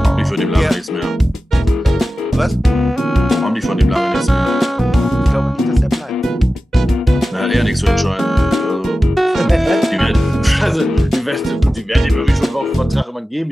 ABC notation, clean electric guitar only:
X:1
M:4/4
L:1/16
Q:"Swing 16ths" 1/4=92
K:Gb
V:1 name="Clean electric guitar"
z2 [_FAB] z2 [FAB] z4 [FAB] [FAd] z [FAB] z2 | [CFB] z2 [CFB] [CFB] z2 [CFB] z3 [CFc] z2 [CFB] z | z2 [CFB] z2 [CFB] z4 [CFB] [CFc] z [CFB] z2 | [_FAB] z2 [FAB] [FAB] z2 [FAB] z3 [FAd] z2 [FAB] z |
z2 [_FAB] z2 [FAB] z4 [FAB] z2 [FAB] z2 |]